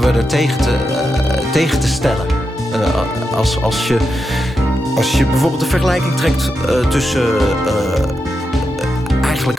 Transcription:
0.02 fingered electric bass C2, tine electric piano C3 C4 D#4 A#4, clean electric guitar A#3 D#4 G4 A#4, string section G4 G5, kick, closed hi-hat
0.16 muted clean electric guitar stroke
0.30 fingered electric bass C3, muted clean electric guitar stroke, open hi-hat
0.45 clean electric guitar A#3 D#4 G4 C5, closed hi-hat
0.58 fingered electric bass C2, tine electric piano C3 C4 D#4 A#4, muted clean electric guitar stroke, kick, snare, closed hi-hat
0.73 clean electric guitar A#3 D#4 G4 A#4
0.87 fingered electric bass C3, muted clean electric guitar stroke, open hi-hat
1.02 fingered electric bass C3, muted clean electric guitar stroke, closed hi-hat
1.15 fingered electric bass C2, muted clean electric guitar stroke, kick, closed hi-hat
1.30 muted clean electric guitar stroke
1.44 fingered electric bass C3, clean electric guitar A#3 D#4 G4 A#4, open hi-hat
1.58 clean electric guitar A#3 D#4 G4 A#4, closed hi-hat
1.73 fingered electric bass C2, kick, snare, closed hi-hat
1.87 muted clean electric guitar stroke
2.00 fingered electric bass A#1, tine electric piano A#2 A#3 D4 A4, clean electric guitar F3 A#3 D4 A4, string section A4 A5, open hi-hat
2.16 muted clean electric guitar stroke, closed hi-hat
2.28 clean electric guitar F3 A#3 D4 A4, kick, closed hi-hat
2.43 muted clean electric guitar stroke
2.57 fingered electric bass A#2, muted clean electric guitar stroke, open hi-hat
2.72 clean electric guitar F3 A#3 D4 A4, closed hi-hat
2.85 fingered electric bass A#1, tine electric piano A#2 A#3 D4 A4, muted clean electric guitar stroke, kick, snare, closed hi-hat
3.01 clean electric guitar F3 A#3 D4 A4, snare
3.14 fingered electric bass A#2, muted clean electric guitar stroke, open hi-hat
3.30 fingered electric bass A#2, muted clean electric guitar stroke, closed hi-hat
3.43 fingered electric bass A#1, muted clean electric guitar stroke, kick, closed hi-hat
3.57 muted clean electric guitar stroke
3.71 fingered electric bass A#2, clean electric guitar F3 A#3 D4 A4, open hi-hat
3.86 clean electric guitar F3 A#3 D4 A4, closed hi-hat
4.00 fingered electric bass A#1, muted clean electric guitar stroke, kick, snare, closed hi-hat
4.14 muted clean electric guitar stroke
4.27 fingered electric bass B1, clean electric guitar F3 A#3 D4 A#4, open hi-hat
4.43 muted clean electric guitar stroke, closed hi-hat
4.56 fingered electric bass C2, tine electric piano C3 C4 D#4 A#4, clean electric guitar G3 C4 D#4 A#4, string section A#4 A#5, kick, closed hi-hat
4.71 muted clean electric guitar stroke
4.85 fingered electric bass C3, muted clean electric guitar stroke, open hi-hat
5.00 clean electric guitar G3 C4 D#4 C5, closed hi-hat
5.13 fingered electric bass C2, tine electric piano C3 C4 D#4 A#4, kick, snare, closed hi-hat
5.28 clean electric guitar G3 C4 D#4 A#4, snare
5.42 fingered electric bass C3, muted clean electric guitar stroke, open hi-hat
5.56 fingered electric bass C3, muted clean electric guitar stroke, closed hi-hat
5.70 fingered electric bass C2, string section D5 D6, muted clean electric guitar stroke, kick, closed hi-hat
5.85 muted clean electric guitar stroke
5.98 fingered electric bass C3, clean electric guitar G3 C4 D#4 A#4, open hi-hat
6.13 clean electric guitar G3 C4 D#4 A#4, closed hi-hat
6.27 fingered electric bass C2, kick, snare, closed hi-hat
6.41 muted clean electric guitar stroke
6.55 fingered electric bass E1, clean electric guitar G3 C4 D#4 A#4, open hi-hat
6.70 muted clean electric guitar stroke, closed hi-hat
6.82 fingered electric bass F1, tine electric piano F3 C4 D#4 A4, clean electric guitar F3 C4 D#4 A4, string section C5 C6, kick, closed hi-hat
6.98 muted clean electric guitar stroke
7.12 fingered electric bass F2, muted clean electric guitar stroke, open hi-hat
7.26 clean electric guitar F3 C4 D#4 A4, closed hi-hat
7.40 fingered electric bass F1, tine electric piano F3 C4 D#4 A4, kick, snare, closed hi-hat
7.54 clean electric guitar F3 C4 D#4 A4, snare
7.68 fingered electric bass F2, muted clean electric guitar stroke, open hi-hat
7.83 fingered electric bass F2, muted clean electric guitar stroke, closed hi-hat
7.96 fingered electric bass F1, string section A4 A5, muted clean electric guitar stroke, kick, closed hi-hat
8.11 muted clean electric guitar stroke
8.25 fingered electric bass F2, clean electric guitar F3 C4 D#4 A4, open hi-hat
8.40 clean electric guitar F3 C4 D#4 A4, closed hi-hat
8.53 fingered electric bass F1, muted clean electric guitar stroke, kick, snare, closed hi-hat
8.68 muted clean electric guitar stroke
8.82 fingered electric bass B1, clean electric guitar F3 C4 D#4 C5, open hi-hat
8.97 muted clean electric guitar stroke, closed hi-hat
9.09 fingered electric bass C2, tine electric piano C3 C4 D4 A#4, clean electric guitar G3 C4 D#4 A#4, string section G4 G5, kick, closed hi-hat
9.17 tine electric piano D#4
9.26 muted clean electric guitar stroke
9.38 fingered electric bass C3, muted clean electric guitar stroke, open hi-hat
9.52 closed hi-hat

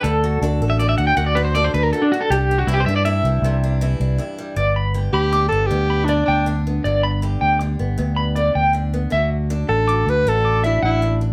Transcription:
0.03 fingered electric bass D2, steel-string acoustic guitar D3, clean electric guitar A4, muted steel-string acoustic guitar stroke
0.24 steel-string acoustic guitar F#4
0.42 fingered electric bass D2, steel-string acoustic guitar D4 A4
0.61 fingered electric bass A1, steel-string acoustic guitar A4
0.70 clean electric guitar E5
0.79 steel-string acoustic guitar A2 A4, clean electric guitar D5
0.89 clean electric guitar E5
0.98 fingered electric bass D2, steel-string acoustic guitar F#4, clean electric guitar F#5
1.07 clean electric guitar G5
1.17 fingered electric bass D2, steel-string acoustic guitar D3 F#4, clean electric guitar F#5
1.26 clean electric guitar D5
1.35 steel-string acoustic guitar A4, clean electric guitar B4
1.45 clean electric guitar C5
1.55 steel-string acoustic guitar D4 A4, clean electric guitar D5
1.64 clean electric guitar C5
1.74 fingered electric bass D2, steel-string acoustic guitar A4, clean electric guitar B4
1.83 clean electric guitar A#4
1.93 steel-string acoustic guitar A2 F#4, clean electric guitar A4
2.02 clean electric guitar D4
2.12 steel-string acoustic guitar D4, clean electric guitar F#4
2.21 clean electric guitar A4
2.30 fingered electric bass C2, steel-string acoustic guitar G3, clean electric guitar G4, muted steel-string acoustic guitar stroke
2.51 steel-string acoustic guitar D4
2.58 clean electric guitar F#4
2.67 fingered electric bass C2, steel-string acoustic guitar E3 D4, clean electric guitar E4
2.74 clean electric guitar G4
2.80 clean electric guitar C5
2.86 fingered electric bass G2, steel-string acoustic guitar D4, clean electric guitar E5
2.96 clean electric guitar D5
3.05 steel-string acoustic guitar G2 E4, clean electric guitar E5
3.23 fingered electric bass C2, steel-string acoustic guitar G3
3.42 fingered electric bass C2, steel-string acoustic guitar C3 G3
3.64 steel-string acoustic guitar D4
3.81 steel-string acoustic guitar E3 E4
4.00 fingered electric bass C2, steel-string acoustic guitar D4
4.18 steel-string acoustic guitar G2 E4
4.38 steel-string acoustic guitar G3
4.56 fingered electric bass G1, steel-string acoustic guitar B3, clean electric guitar D5, muted steel-string acoustic guitar stroke
4.76 clean electric guitar B5
4.94 steel-string acoustic guitar D3 G4
5.13 fingered electric bass D2, alto saxophone G4, clean electric guitar B5
5.33 steel-string acoustic guitar D3 D4, clean electric guitar D6
5.48 fingered electric bass G1, alto saxophone A4
5.52 steel-string acoustic guitar B3
5.67 steel-string acoustic guitar G2, alto saxophone G4
5.71 fingered electric bass D2, steel-string acoustic guitar B3
5.90 clean electric guitar B5
6.05 steel-string acoustic guitar D3, alto saxophone D4, clean electric guitar D5, muted steel-string acoustic guitar stroke
6.25 fingered electric bass D2, alto saxophone D4, clean electric guitar G5
6.46 steel-string acoustic guitar D3 D4
6.67 steel-string acoustic guitar B3
6.84 fingered electric bass G1, steel-string acoustic guitar G2 B3, clean electric guitar D5
7.03 clean electric guitar B5
7.22 steel-string acoustic guitar D3 G4
7.41 fingered electric bass D2, clean electric guitar G5
7.59 steel-string acoustic guitar D3 D4, muted clean electric guitar stroke
7.79 fingered electric bass G1, steel-string acoustic guitar B3
7.98 fingered electric bass D2, steel-string acoustic guitar G2 B3
8.16 clean electric guitar B5
8.36 steel-string acoustic guitar D3, clean electric guitar D5, muted steel-string acoustic guitar stroke
8.55 fingered electric bass D2, clean electric guitar G5
8.73 steel-string acoustic guitar D3 D4
8.94 steel-string acoustic guitar B3
9.10 fingered electric bass D2, steel-string acoustic guitar D3 F#4, clean electric guitar E5
9.50 steel-string acoustic guitar D4 A4
9.69 fingered electric bass A1, alto saxophone A4, muted clean electric guitar stroke
9.88 steel-string acoustic guitar F#4, clean electric guitar D6, muted steel-string acoustic guitar stroke
10.06 fingered electric bass D2, steel-string acoustic guitar F#4, alto saxophone B4
10.26 fingered electric bass A1, steel-string acoustic guitar D3 F#4, alto saxophone A4
10.45 clean electric guitar D6
10.64 steel-string acoustic guitar D4, alto saxophone E4, clean electric guitar E5
10.83 fingered electric bass A1, alto saxophone E4, clean electric guitar F#5
11.02 steel-string acoustic guitar A2 D4
11.21 steel-string acoustic guitar D4

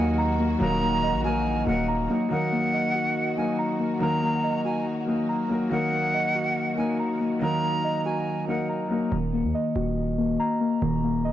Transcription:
Already playing: 808-style bass D#2, synth keys D#3 A#3 F#4 D#5, string section D#3 F#3 A#3 F#4, grand piano F#3 A#3 D#4, flute G#5
0.00 grand piano A#4
0.18 synth keys A#5
0.40 synth keys A#3
0.59 808-style bass D#1, synth keys D#3, grand piano F#3 A#3 D#4 A#4, flute A#5
0.82 synth keys A#3
1.03 synth keys D#5
1.14 808-style bass A#1
1.23 grand piano F#3 A#3 D#4 A#4, synth keys F#4, flute G#5
1.65 808-style bass D#1, grand piano F#3 A#3 D#4 A#4, synth keys A#3, flute F#5
1.88 synth keys A#5
2.07 grand piano F#3 A#3 D#4 A#4, synth keys A#3
2.29 synth keys D#3, string section D#3 F#3 A#3 F#4, grand piano F#3 A#3 D#4, flute F#5
2.33 grand piano A#4
2.52 synth keys A#3
2.74 synth keys D#5
2.95 synth keys F#4
3.35 grand piano F#3 A#3 D#4, synth keys A#3, flute G#5
3.39 grand piano A#4
3.59 synth keys A#5
3.80 synth keys A#3
3.99 synth keys D#3, grand piano F#3 A#3 D#4 A#4, flute A#5
4.23 synth keys A#3
4.44 synth keys D#5
4.65 synth keys F#4, flute G#5
5.05 grand piano F#3 A#3 D#4 A#4, synth keys A#3
5.29 synth keys A#5
5.48 grand piano F#3 A#3 D#4 A#4, synth keys A#3
5.69 synth keys D#3, string section D#3, grand piano F#3 A#3 D#4 A#4, flute F#5
5.93 synth keys A#3
6.14 synth keys D#5
6.35 synth keys F#4
6.75 grand piano F#3 A#3 D#4 A#4, synth keys A#3, flute G#5
6.99 synth keys A#5
7.20 synth keys A#3
7.39 synth keys D#3, grand piano F#3 A#3 D#4 A#4, flute A#5
7.63 synth keys A#3
7.84 synth keys D#5
8.05 synth keys F#4, flute G#5
8.46 grand piano F#3 A#3 D#4 A#4, synth keys A#3, flute F#5
8.69 synth keys A#5
8.88 grand piano F#3 A#3 D#4 A#4, synth keys A#3
9.12 808-style bass D#1, synth keys D#3
9.33 synth keys A#3
9.44 808-style bass D#2
9.54 synth keys D#5
9.76 808-style bass D#1, synth keys F#4
10.18 synth keys A#3
10.40 synth keys A#5
10.61 synth keys A#3
10.82 808-style bass D#1, synth keys D#3
11.04 synth keys A#3
11.25 synth keys D#5

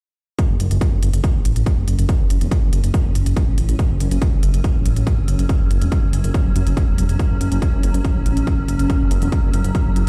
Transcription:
0.39 synth drone F#3 C#4, kick, closed hi-hat
0.50 detuned saw bass F#1
0.60 detuned saw bass F#1, closed hi-hat
0.71 detuned saw bass F#1, closed hi-hat
0.81 kick, closed hi-hat
0.92 detuned saw bass F#1
1.03 detuned saw bass F#1, closed hi-hat
1.13 detuned saw bass F#1, closed hi-hat
1.24 kick, closed hi-hat
1.35 detuned saw bass A1
1.45 detuned saw bass A1, closed hi-hat
1.56 detuned saw bass A1, closed hi-hat
1.66 kick, closed hi-hat
1.77 detuned saw bass F#1
1.88 detuned saw bass F#1, closed hi-hat
1.99 detuned saw bass F#1, closed hi-hat
2.09 kick, closed hi-hat
2.20 detuned saw bass F#1
2.30 detuned saw bass F#1, closed hi-hat
2.41 detuned saw bass E1, closed hi-hat
2.51 kick, closed hi-hat
2.62 detuned saw bass F#1
2.73 detuned saw bass F#1, closed hi-hat
2.84 detuned saw bass F#1, closed hi-hat
2.94 kick, closed hi-hat
3.05 detuned saw bass F#1
3.15 detuned saw bass F#1, closed hi-hat
3.26 detuned saw bass F#1, closed hi-hat
3.37 kick, closed hi-hat
3.48 detuned saw bass A1
3.58 detuned saw bass A1, closed hi-hat
3.69 detuned saw bass A1, closed hi-hat
3.79 kick, closed hi-hat
3.90 detuned saw bass F#1
4.00 detuned saw bass F#1, closed hi-hat
4.11 detuned saw bass F#1, closed hi-hat
4.22 kick, closed hi-hat
4.32 detuned saw bass F#1
4.43 detuned saw bass F#1, closed hi-hat
4.54 detuned saw bass F#1, closed hi-hat
4.64 kick, closed hi-hat
4.75 detuned saw bass A1
4.86 detuned saw bass A1, closed hi-hat
4.96 detuned saw bass A1, closed hi-hat
5.07 kick, closed hi-hat
5.18 detuned saw bass F#1
5.28 detuned saw bass F#1, closed hi-hat
5.39 detuned saw bass F#1, closed hi-hat
5.49 kick, closed hi-hat
5.60 detuned saw bass F#1
5.71 detuned saw bass F#1, closed hi-hat
5.82 detuned saw bass E1, closed hi-hat
5.92 kick, closed hi-hat
6.03 detuned saw bass F#1
6.13 detuned saw bass F#1, closed hi-hat
6.24 detuned saw bass F#1, closed hi-hat
6.34 kick, closed hi-hat
6.45 detuned saw bass F#1
6.56 detuned saw bass F#2, closed hi-hat
6.67 detuned saw bass F#1, closed hi-hat
6.77 kick, closed hi-hat
6.88 detuned saw bass E1
6.98 detuned saw bass E1, closed hi-hat
7.09 detuned saw bass E1, closed hi-hat
7.19 kick, closed hi-hat
7.31 detuned saw bass F#1
7.41 detuned saw bass F#1, closed hi-hat
7.52 detuned saw bass F#1, closed hi-hat
7.62 kick, closed hi-hat
7.73 detuned saw bass F#1
7.83 detuned saw bass F#1, closed hi-hat
7.94 detuned saw bass F#1, closed hi-hat
8.05 kick, closed hi-hat
8.16 detuned saw bass A1
8.26 detuned saw bass A1, closed hi-hat
8.37 detuned saw bass A1, closed hi-hat
8.47 kick, closed hi-hat
8.58 detuned saw bass F#1
8.68 detuned saw bass F#1, closed hi-hat
8.79 detuned saw bass F#1, closed hi-hat
8.90 kick, closed hi-hat
9.01 detuned saw bass F#1
9.11 detuned saw bass F#1, closed hi-hat
9.22 detuned saw bass E1, closed hi-hat
9.32 kick, closed hi-hat
9.43 detuned saw bass F#1
9.53 detuned saw bass F#1, closed hi-hat
9.64 detuned saw bass F#1, closed hi-hat
9.75 kick, closed hi-hat
9.86 detuned saw bass F#1
9.96 detuned saw bass F#1, closed hi-hat

